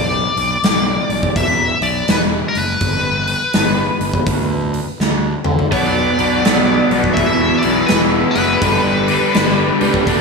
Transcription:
0.00 0.25 B1 medium
0.00 1.36 D5 medium
0.36 0.56 B1 medium
0.36 open hi-hat soft
0.63 0.97 B1 medium
0.63 snare medium
0.63 open hi-hat medium
1.09 1.29 B1 medium
1.09 open hi-hat soft
1.23 kick medium
1.36 1.70 E1 medium
1.36 1.83 E5 medium
1.36 kick loud
1.36 open hi-hat medium
1.81 2.01 B1 medium
1.81 2.10 D5 medium
1.81 open hi-hat soft
2.08 2.42 E1 medium
2.08 2.20 B4 medium
2.08 snare medium
2.08 open hi-hat medium
2.48 2.56 A#4 medium
2.55 2.74 F#1 medium
2.55 4.71 B4 medium
2.55 open hi-hat soft
2.80 3.34 G1 medium
2.80 kick medium
2.80 open hi-hat medium
3.27 open hi-hat soft
3.53 3.88 G1 medium
3.53 snare medium
3.53 open hi-hat medium
3.99 4.19 G1 medium
3.99 open hi-hat soft
4.13 kick medium
4.26 4.80 D2 medium
4.26 kick medium
4.26 open hi-hat medium
4.74 open hi-hat soft
5.00 5.33 D2 medium
5.00 snare soft
5.44 5.65 D3 medium
5.44 mid tom medium
5.59 floor tom medium
5.71 6.05 B1 medium
5.71 6.17 B2 medium
5.71 6.18 F#3 loud
5.71 6.18 B3 loud
5.71 6.11 D4 medium
5.71 6.11 F#4 medium
5.71 6.11 B4 medium
5.71 7.21 D5 medium
5.71 kick medium
5.71 open hi-hat medium
6.18 6.38 B1 medium
6.18 6.44 B2 medium
6.18 6.44 F#3 medium
6.18 6.44 B3 medium
6.18 6.41 D4 medium
6.18 6.41 F#4 medium
6.18 6.41 B4 medium
6.18 open hi-hat soft
6.45 6.78 B1 medium
6.45 6.91 B2 medium
6.45 6.91 F#3 medium
6.45 6.92 B3 medium
6.45 6.85 D4 medium
6.45 6.85 F#4 medium
6.45 6.85 B4 medium
6.45 snare medium
6.45 open hi-hat medium
6.90 7.10 B1 medium
6.90 7.16 B2 medium
6.90 7.16 F#3 medium
6.90 7.17 B3 medium
6.90 7.14 D4 loud
6.90 7.14 F#4 loud
6.90 7.15 B4 loud
6.90 open hi-hat soft
7.04 kick medium
7.13 7.51 E1 medium
7.13 7.63 E5 medium
7.13 kick loud
7.13 open hi-hat medium
7.18 7.63 E2 medium
7.18 7.64 B2 medium
7.18 7.64 E3 medium
7.18 7.57 E4 medium
7.18 7.56 G#4 medium
7.18 7.57 B4 medium
7.58 7.85 D5 medium
7.62 7.83 B1 medium
7.62 7.90 E2 medium
7.62 7.90 B2 medium
7.62 7.90 E3 medium
7.62 7.86 E4 medium
7.62 7.86 G#4 medium
7.62 7.86 B4 medium
7.62 open hi-hat soft
7.86 8.23 E1 medium
7.86 7.99 B4 medium
7.86 snare medium
7.86 open hi-hat medium
7.91 8.35 E2 medium
7.91 8.35 B2 medium
7.91 8.36 E3 loud
7.91 8.30 E4 medium
7.91 8.30 G#4 medium
7.91 8.29 B4 medium
8.31 8.57 E4 medium
8.31 8.58 G#4 medium
8.31 10.21 B4 medium
8.31 8.57 B4 medium
8.35 8.55 F#1 medium
8.35 8.61 E2 medium
8.35 8.61 B2 medium
8.35 8.61 E3 medium
8.35 open hi-hat soft
8.61 9.15 G1 medium
8.61 9.08 G2 medium
8.61 9.09 D3 medium
8.61 9.09 G3 medium
8.61 9.01 D4 medium
8.61 9.00 G4 medium
8.61 9.01 B4 medium
8.61 kick loud
8.61 open hi-hat medium
9.07 9.33 G2 medium
9.07 9.35 D3 medium
9.07 9.34 G3 medium
9.07 9.30 D4 medium
9.07 9.30 G4 medium
9.07 9.31 B4 medium
9.07 open hi-hat soft
9.34 9.69 G1 medium
9.34 9.80 G2 medium
9.34 9.80 D3 medium
9.34 9.81 G3 medium
9.34 9.73 D4 medium
9.34 9.73 G4 medium
9.34 9.73 B4 medium
9.34 snare medium
9.34 open hi-hat medium
9.81 10.00 C#2 medium
9.81 10.06 G2 medium
9.81 10.06 D3 medium
9.81 10.06 G3 loud
9.81 10.04 D4 loud
9.81 10.03 G4 medium
9.81 10.04 B4 loud
9.81 open hi-hat soft
9.94 kick medium
10.07 10.21 D2 medium
10.07 10.21 D3 medium
10.07 10.21 A3 medium
10.07 10.21 D4 medium
10.07 10.21 D4 loud
10.07 10.21 F#4 medium
10.07 10.21 A4 medium
10.07 kick loud
10.07 open hi-hat medium

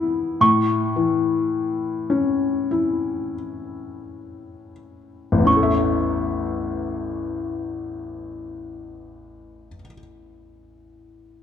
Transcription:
0.00 0.37 E3 medium
0.00 0.37 B3 soft
0.00 0.39 E4 soft
0.00 0.47 B5 medium
0.41 5.43 A2 medium
0.41 4.00 C#6 medium
0.96 3.32 E3 soft
2.10 4.70 C#4 soft
2.71 5.43 E4 soft
5.32 9.68 A1 soft
5.38 9.74 E2 soft
5.45 9.81 C#4 soft
5.45 9.83 C#6 medium
5.51 9.87 E4 soft
5.57 9.92 A4 soft
5.63 9.99 E5 medium

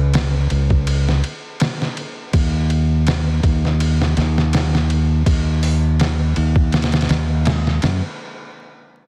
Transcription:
0.00 0.47 C#2 medium
0.14 snare loud
0.14 ride medium
0.50 1.21 C#2 medium
0.50 ride medium
0.70 kick medium
0.87 ride medium
1.09 snare soft
1.24 ride medium
1.60 snare loud
1.60 ride medium
1.82 snare soft
1.97 ride medium
2.33 3.40 D#2 medium
2.33 kick loud
2.33 ride medium
2.70 ride medium
3.07 snare loud
3.07 ride medium
3.43 4.13 D#2 medium
3.43 kick medium
3.43 ride medium
3.65 snare soft
3.80 ride medium
4.02 snare medium
4.17 5.23 D#2 medium
4.17 snare soft
4.17 ride medium
4.38 snare soft
4.53 snare loud
4.53 ride medium
4.75 snare soft
4.90 ride medium
5.26 6.33 D#2 medium
5.26 kick loud
5.26 ride medium
5.63 open hi-hat medium
6.00 snare loud
6.00 ride medium
6.36 7.06 D#2 medium
6.36 ride medium
6.56 kick medium
6.72 snare medium
6.72 ride medium
6.82 snare medium
6.82 ride medium
6.92 snare medium
6.92 ride medium
7.01 snare medium
7.01 ride medium
7.09 7.79 D#2 medium
7.09 snare medium
7.09 ride medium
7.45 snare loud
7.45 ride medium
7.67 snare soft
7.82 8.00 F#2 medium
7.82 snare medium
7.82 ride medium

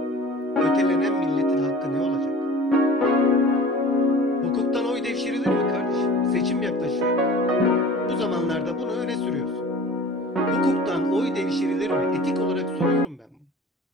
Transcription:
0.00 0.23 B3 medium
0.00 0.23 D#4 medium
0.00 0.24 F#4 medium
0.00 0.25 A#4 medium
0.00 0.25 D#5 medium
0.56 2.67 C#4 medium
0.56 2.68 D#4 medium
0.56 2.69 F#4 medium
0.56 2.69 A#4 medium
0.61 2.70 D#5 medium
2.72 3.01 C#4 medium
2.72 3.03 D#4 medium
2.72 3.03 F#4 medium
2.72 3.04 A#4 medium
2.72 3.04 C#5 medium
3.01 5.43 B3 medium
3.01 5.44 C#4 medium
3.01 5.44 F4 medium
3.01 5.45 G#4 medium
3.06 5.46 C#5 medium
5.46 7.57 F#3 medium
5.46 7.58 B3 medium
5.46 6.99 D#4 medium
5.51 7.00 G#4 medium
7.01 7.18 D#4 medium
7.01 7.17 B4 medium
7.18 7.47 F4 medium
7.18 7.47 C#5 medium
7.49 7.78 F#4 medium
7.49 7.78 D#5 medium
7.60 10.02 F#3 medium
7.60 10.03 B3 medium
7.60 7.70 D4 medium
7.65 10.05 A#4 medium
7.70 10.07 D#4 medium
10.36 11.87 F#3 medium
10.36 11.88 C#4 medium
10.36 11.89 D#4 medium
10.41 10.47 G#4 medium
10.47 11.91 A#4 medium
11.90 12.82 F#3 medium
11.90 12.83 C#4 medium
11.90 12.83 D#4 medium
11.90 12.84 A#4 medium
12.80 13.05 F3 medium
12.80 13.05 B3 medium
12.80 13.05 C#4 medium
12.85 13.05 G#4 medium

